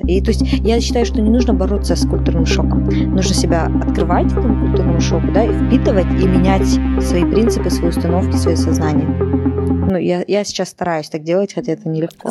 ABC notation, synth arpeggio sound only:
X:1
M:4/4
L:1/16
Q:1/4=121
K:Cm
V:1 name="Synth arpeggio sound"
C C G C C G C C G C C G C C G C | C G C C G C C G C C G C C G C C | G C C G C C G C C G C C G C C G | C C G C C G C C G C E G G G C C |
C G C C G C C G C C G C C G C C |]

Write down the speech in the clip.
И то есть я считаю, что не нужно бороться с культурным шоком. Нужно себя открывать этому культурному шоку, да, и впитывать, и менять свои принципы, свои установки, свое сознание. Ну, я, я сейчас стараюсь так делать, хотя это нелегко.